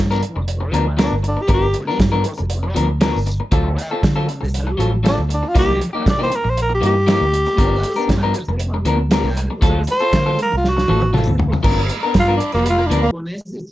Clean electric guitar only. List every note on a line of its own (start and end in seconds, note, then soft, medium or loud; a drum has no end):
0.11 0.21 F3 medium
0.11 0.21 B3 medium
0.11 0.21 D4 medium
0.11 0.22 A#4 medium
0.22 muted clean electric guitar stroke soft
0.36 muted clean electric guitar stroke soft
0.61 muted clean electric guitar stroke soft
0.72 0.86 F3 medium
0.72 0.86 B3 medium
0.72 0.85 D4 medium
0.72 0.85 A#4 medium
0.86 muted clean electric guitar stroke soft
0.97 1.14 F3 medium
0.97 1.14 B3 medium
0.97 1.14 D4 medium
0.97 1.15 A#4 medium
1.23 muted clean electric guitar stroke soft
1.37 muted clean electric guitar stroke soft
1.48 1.64 F3 medium
1.48 1.65 B3 medium
1.48 1.65 D4 medium
1.48 1.65 A#4 medium
1.74 muted clean electric guitar stroke soft
1.87 1.98 B3 soft
1.87 1.98 D4 medium
1.87 1.98 A#4 medium
1.99 muted clean electric guitar stroke soft
2.12 2.23 F3 medium
2.12 2.24 B3 medium
2.12 2.24 D4 medium
2.12 2.24 A#4 medium
2.24 muted clean electric guitar stroke soft
2.38 muted clean electric guitar stroke soft
2.63 muted clean electric guitar stroke soft
2.74 2.89 F3 medium
2.74 2.89 B3 medium
2.74 2.88 D4 medium
2.74 2.88 A#4 medium
2.89 muted clean electric guitar stroke soft
3.01 3.17 F3 medium
3.01 3.17 B3 medium
3.01 3.17 D4 medium
3.01 3.18 A#4 medium
3.26 muted clean electric guitar stroke soft
3.40 muted clean electric guitar stroke soft
3.52 3.68 F#3 medium
3.52 3.68 C4 medium
3.52 3.68 F4 medium
3.52 3.69 A4 medium
3.77 muted clean electric guitar stroke soft
3.91 4.01 C4 medium
3.91 4.02 F4 medium
3.91 4.02 A4 medium
4.02 muted clean electric guitar stroke soft
4.16 4.26 F#3 medium
4.16 4.27 C4 medium
4.16 4.27 F4 medium
4.16 4.27 A4 medium
4.27 muted clean electric guitar stroke soft
4.41 muted clean electric guitar stroke medium
4.67 muted clean electric guitar stroke soft
4.78 4.92 F#3 medium
4.78 4.92 C4 medium
4.78 4.91 F4 medium
4.78 4.91 A4 medium
4.92 muted clean electric guitar stroke soft
5.03 5.20 F#3 medium
5.03 5.20 C4 medium
5.03 5.20 F4 medium
5.03 5.20 A4 medium
5.29 muted clean electric guitar stroke soft
5.43 muted clean electric guitar stroke soft
5.55 5.71 E3 medium
5.55 5.71 A#3 medium
5.55 5.71 D#4 medium
5.55 5.72 G4 medium
5.80 muted clean electric guitar stroke soft
5.93 6.05 A#3 soft
5.93 6.05 D#4 soft
5.93 6.05 G4 medium
6.05 muted clean electric guitar stroke soft
6.19 6.30 E3 medium
6.19 6.30 A#3 medium
6.19 6.31 D#4 medium
6.19 6.31 G4 medium
6.31 muted clean electric guitar stroke soft
6.44 muted clean electric guitar stroke soft
6.70 muted clean electric guitar stroke soft
6.81 6.95 E3 medium
6.81 6.95 A#3 medium
6.81 6.94 D#4 medium
6.81 6.93 G4 medium
6.95 muted clean electric guitar stroke soft
7.07 7.23 E3 medium
7.07 7.23 A#3 medium
7.07 7.24 D#4 medium
7.07 7.24 G4 medium
7.32 muted clean electric guitar stroke soft
7.47 muted clean electric guitar stroke soft
7.57 7.74 F3 medium
7.57 7.74 B3 medium
7.57 7.75 D4 medium
7.57 7.75 A#4 medium
7.84 muted clean electric guitar stroke soft
7.96 8.09 B3 soft
7.96 8.09 D4 medium
7.96 8.09 A#4 medium
8.10 muted clean electric guitar stroke soft
8.23 8.34 F3 medium
8.23 8.34 B3 medium
8.23 8.34 D4 medium
8.23 8.35 A#4 medium
8.35 muted clean electric guitar stroke soft
8.49 muted clean electric guitar stroke soft
8.74 muted clean electric guitar stroke soft
8.85 8.99 F3 medium
8.85 8.99 B3 medium
8.85 8.99 D4 medium
8.85 8.98 A#4 medium
8.99 muted clean electric guitar stroke medium
9.11 9.27 F3 medium
9.11 9.27 B3 medium
9.11 9.27 D4 medium
9.11 9.28 A#4 medium
9.36 muted clean electric guitar stroke soft
9.50 muted clean electric guitar stroke soft
9.61 9.77 F#3 medium
9.61 9.78 C4 medium
9.61 9.78 F4 medium
9.61 9.78 A4 medium
9.88 muted clean electric guitar stroke soft
10.00 10.12 C4 soft
10.00 10.12 F4 medium
10.00 10.12 A4 medium
10.13 muted clean electric guitar stroke soft
10.26 10.36 F#3 medium
10.26 10.37 C4 medium
10.26 10.37 F4 medium
10.26 10.38 A4 medium
10.38 muted clean electric guitar stroke soft
10.52 muted clean electric guitar stroke soft
10.77 muted clean electric guitar stroke soft
10.88 11.02 F#3 medium
10.88 11.02 C4 medium
10.88 11.01 F4 medium
10.88 11.00 A4 medium
11.02 muted clean electric guitar stroke soft
11.13 11.29 F#3 medium
11.13 11.30 C4 medium
11.13 11.30 F4 medium
11.13 11.30 A4 medium
11.38 muted clean electric guitar stroke soft
11.52 muted clean electric guitar stroke soft
11.63 11.80 F3 medium
11.63 11.80 B3 medium
11.63 11.80 D4 medium
11.63 11.80 A#4 medium
11.89 muted clean electric guitar stroke soft
12.03 12.14 B3 soft
12.03 12.14 D4 soft
12.03 12.15 A#4 medium
12.15 muted clean electric guitar stroke soft
12.28 12.39 F3 medium
12.28 12.39 B3 medium
12.28 12.39 D4 medium
12.28 12.39 A#4 medium
12.40 muted clean electric guitar stroke soft
12.53 muted clean electric guitar stroke soft
12.79 muted clean electric guitar stroke soft
12.90 13.04 F3 medium
12.90 13.04 B3 medium
12.90 13.04 D4 medium
12.90 13.03 A#4 medium
13.04 muted clean electric guitar stroke soft